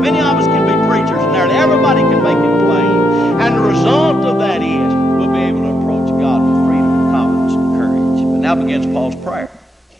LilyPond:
<<
  \new Staff \with { instrumentName = "Cornet" } { \time 12/8 \key f \major \tempo 4. = 49 a'4. c''4. bes'4. g'4. | g'4 r8 f'2. r4. | }
  \new Staff \with { instrumentName = "French horn section" } { \time 12/8 \key f \major c'4. c'4. d'4. e'4. | c'1~ c'4. c'8 | }
  \new Staff \with { instrumentName = "Trombone section" } { \clef bass \time 12/8 \key f \major a8 g8 a2 f8 g8 f8 e8 f8 g8 | a1~ a4. r8 | }
  \new Staff \with { instrumentName = "Euphonium" } { \clef bass \time 12/8 \key f \major e4. d8 c8 e8 d4. c4 r8 | c1~ c4. r8 | }
  \new Staff \with { instrumentName = "Tuba" } { \clef bass \time 12/8 \key f \major a,,2. bes,,4. c,4 r8 | f,1~ f,4. r8 | }
>>